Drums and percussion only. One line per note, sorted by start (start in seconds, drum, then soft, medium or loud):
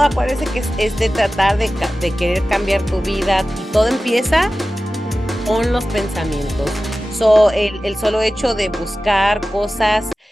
0.04 ride soft
0.04 shaker soft
0.11 kick loud
0.11 closed hi-hat medium
0.11 ride medium
0.29 closed hi-hat medium
0.29 ride medium
0.29 shaker medium
0.38 snare soft
0.46 snare loud
0.46 closed hi-hat medium
0.46 ride medium
0.63 snare medium
0.63 closed hi-hat medium
0.63 ride medium
0.63 shaker medium
0.72 snare soft
0.72 closed hi-hat soft
0.80 closed hi-hat medium
0.80 open hi-hat medium
0.90 closed hi-hat soft
0.98 kick loud
0.98 closed hi-hat medium
0.98 ride medium
0.98 shaker medium
1.07 ride soft
1.15 snare loud
1.15 closed hi-hat medium
1.15 ride medium
1.24 kick medium
1.24 snare medium
1.32 snare soft
1.32 closed hi-hat medium
1.32 ride medium
1.32 shaker medium
1.41 shaker soft
1.49 kick loud
1.49 closed hi-hat medium
1.49 ride medium
1.59 snare soft
1.67 closed hi-hat medium
1.67 ride medium
1.67 shaker medium
1.76 snare soft
1.84 snare loud
1.84 closed hi-hat medium
1.84 ride medium
1.93 ride soft
2.01 snare soft
2.01 closed hi-hat medium
2.01 ride medium
2.01 shaker medium
2.10 closed hi-hat soft
2.18 closed hi-hat medium
2.18 ride medium
2.36 kick loud
2.36 closed hi-hat medium
2.36 ride medium
2.36 shaker medium
2.53 snare loud
2.53 closed hi-hat medium
2.53 ride medium
2.63 snare medium
2.70 closed hi-hat medium
2.70 ride medium
2.70 shaker medium
2.79 ride soft
2.79 shaker soft
2.87 kick loud
2.87 closed hi-hat medium
2.87 ride medium
3.05 closed hi-hat medium
3.05 ride medium
3.05 shaker medium
3.13 snare soft
3.21 snare loud
3.21 closed hi-hat medium
3.21 ride medium
3.39 closed hi-hat medium
3.39 ride medium
3.39 shaker medium
3.48 snare soft
3.48 closed hi-hat soft
3.56 closed hi-hat medium
3.56 open hi-hat medium
3.74 kick loud
3.74 closed hi-hat medium
3.74 ride medium
3.74 shaker medium
3.83 ride soft
3.91 snare loud
3.91 closed hi-hat medium
3.91 ride medium
4.00 snare soft
4.00 snare medium
4.08 snare soft
4.08 closed hi-hat medium
4.08 ride medium
4.08 shaker medium
4.17 shaker soft
4.25 kick loud
4.25 closed hi-hat medium
4.25 ride medium
4.35 snare medium
4.42 closed hi-hat medium
4.42 ride medium
4.42 shaker medium
4.51 snare soft
4.59 snare loud
4.59 closed hi-hat loud
4.59 ride loud
4.69 ride soft
4.77 closed hi-hat medium
4.77 ride medium
4.77 shaker medium
4.86 closed hi-hat soft
4.94 closed hi-hat medium
4.94 ride medium
5.11 kick loud
5.11 closed hi-hat medium
5.11 ride medium
5.11 shaker medium
5.29 snare loud
5.29 closed hi-hat loud
5.29 ride medium
5.39 snare medium
5.46 closed hi-hat medium
5.46 ride medium
5.46 shaker medium
5.55 ride soft
5.55 shaker soft
5.63 kick loud
5.63 closed hi-hat medium
5.63 ride medium
5.81 closed hi-hat medium
5.81 ride medium
5.81 shaker medium
5.89 snare soft
5.89 closed hi-hat soft
5.97 snare loud
5.97 closed hi-hat loud
5.97 ride medium
6.14 snare medium
6.14 closed hi-hat medium
6.14 ride medium
6.14 shaker medium
6.24 snare soft
6.24 closed hi-hat soft
6.32 closed hi-hat loud
6.32 open hi-hat medium
6.42 closed hi-hat soft
6.42 shaker soft
6.50 kick loud
6.50 closed hi-hat medium
6.50 ride medium
6.50 shaker medium
6.58 ride soft
6.67 snare loud
6.67 closed hi-hat loud
6.67 ride medium
6.76 snare medium
6.76 clap medium
6.84 snare medium
6.84 closed hi-hat medium
6.84 ride medium
6.84 shaker medium
6.93 clap loud
6.93 shaker soft
7.01 crash medium
7.36 snare loud
8.05 snare loud
8.74 snare loud
9.43 snare loud